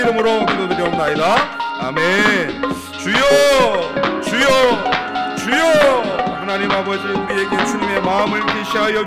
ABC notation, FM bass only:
X:1
M:4/4
L:1/16
Q:"Swing 16ths" 1/4=135
K:Ebdor
V:1 name="FM bass" clef=bass
B,,,3 B,,, z2 E,,2 E,,2 F,,, z4 z | z3 B,,, z2 E,,2 F,,4- F,, B,,,3 | E,,,3 E,,, z2 A,,,2 A,,,2 B,,, z4 z | z3 E,,, z2 A,,,2 B,,,3 B,,, z4 |
B,,,3 B,,, z2 E,,2 E,,2 F,,, z4 z |]